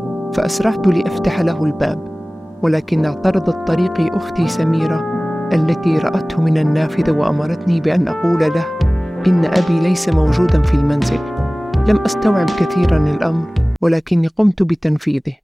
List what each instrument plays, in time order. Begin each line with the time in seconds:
Already playing: flugelhorn G4
0.01 felt piano C3 F3 G3
0.05 felt piano A#3 D4
0.73 felt piano C3 F3 G3
0.78 felt piano A#3 D4
1.10 felt piano G2 F3 A3
1.15 felt piano A#3 D4
2.91 felt piano F2 G3 A3
2.96 felt piano C4 D4, flugelhorn F4
3.67 felt piano F2 G3 A3
3.72 felt piano C4 D4
4.39 felt piano A#2 F3 A3
4.43 felt piano C4 D4, flugelhorn A4
4.79 flugelhorn G#4
5.12 felt piano B2 F3 G#3
5.17 felt piano C#4 D4
5.53 flugelhorn G4
5.85 felt piano C3 F3 G3
5.91 felt piano A#3 D4
6.59 felt piano C3 F3 G3
6.64 felt piano A#3 D4
6.96 felt piano G2 F3 A3
7.01 felt piano A#3 D4
8.09 flugelhorn A4
8.45 flugelhorn C5
8.80 double bass F1, felt piano F3 C4 D4, kick
8.85 felt piano G4 A4
9.16 felt piano F3 C4 D4, flugelhorn G4
9.21 felt piano G4 A4
9.37 felt piano F3 C4 D4
9.41 felt piano G4 A4
9.56 snare
10.12 kick
10.25 double bass A#1, felt piano A#2 C4 D4, flugelhorn A4
10.29 felt piano F4 A4
10.49 kick
10.64 kick
11.00 double bass B1, felt piano B2 C#4 D4, flugelhorn F4, snare
11.05 felt piano F4 G#4
11.38 double bass C#2
11.72 double bass C2, felt piano C3 A#3 D4, flugelhorn G4, kick
11.78 felt piano F4 G4
12.08 felt piano C3 A#3 D4
12.13 felt piano F4 G4
12.30 felt piano C3 A#3 D4
12.35 felt piano F4 F#4
12.43 felt piano G4
12.48 snare
12.82 double bass G1, felt piano G2 A#3 D4, kick
12.87 felt piano F4 A4
13.56 double bass A#1, kick